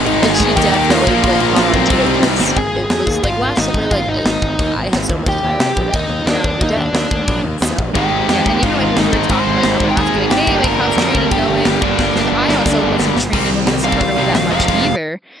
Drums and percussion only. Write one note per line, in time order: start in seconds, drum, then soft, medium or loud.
0.06 crash medium
0.23 snare loud
0.23 crash loud
0.40 kick loud
0.40 crash medium
0.57 kick loud
0.57 crash loud
0.74 crash medium
0.90 snare loud
0.90 crash loud
1.07 kick medium
1.07 crash medium
1.23 kick loud
1.23 crash medium
1.40 crash medium
1.56 snare loud
1.56 crash medium
1.74 kick medium
1.74 crash medium
1.90 kick loud
1.90 crash medium
2.06 crash medium
2.23 snare loud
2.23 crash medium
2.40 snare medium
2.56 kick loud
2.56 crash medium
2.90 snare loud
2.90 crash medium
3.07 kick medium
3.23 kick loud
3.23 crash medium
3.57 snare loud
3.57 crash medium
3.74 kick medium
3.91 kick loud
3.91 crash medium
4.25 snare loud
4.25 crash medium
4.42 kick medium
4.59 kick loud
4.59 crash medium
4.93 snare loud
4.93 crash medium
5.09 kick medium
5.26 kick loud
5.26 crash medium
5.60 snare loud
5.60 crash medium
5.77 kick medium
5.93 kick loud
5.93 crash medium
6.27 snare loud
6.27 crash medium
6.44 kick medium
6.61 kick loud
6.61 crash medium
6.94 snare loud
6.94 crash medium
7.11 kick medium
7.28 kick loud
7.28 crash medium
7.62 snare loud
7.62 crash medium
7.79 kick medium
7.95 kick loud
7.95 crash medium
8.29 snare loud
8.29 crash medium
8.46 kick medium
8.63 kick loud
8.63 crash medium
8.96 snare loud
8.96 crash medium
9.13 kick medium
9.29 kick loud
9.29 crash medium
9.63 snare loud
9.63 crash medium
9.80 kick medium
9.97 kick loud
9.97 crash medium
10.31 snare loud
10.31 crash medium
10.47 kick medium
10.64 kick loud
10.64 crash medium
10.98 snare loud
10.98 crash medium
11.15 kick medium
11.31 kick loud
11.31 crash medium
11.65 snare loud
11.65 crash medium
11.82 kick medium
11.99 kick loud
11.99 snare medium
12.16 snare medium
12.49 snare medium
12.66 kick loud
12.66 snare medium
13.00 snare loud
13.16 snare medium
13.33 kick loud
13.33 crash loud
13.67 snare loud
13.67 open hi-hat medium
13.92 kick medium
14.01 kick loud
14.01 open hi-hat medium
14.35 snare loud
14.35 open hi-hat medium
14.60 kick medium
14.68 kick medium
14.68 open hi-hat medium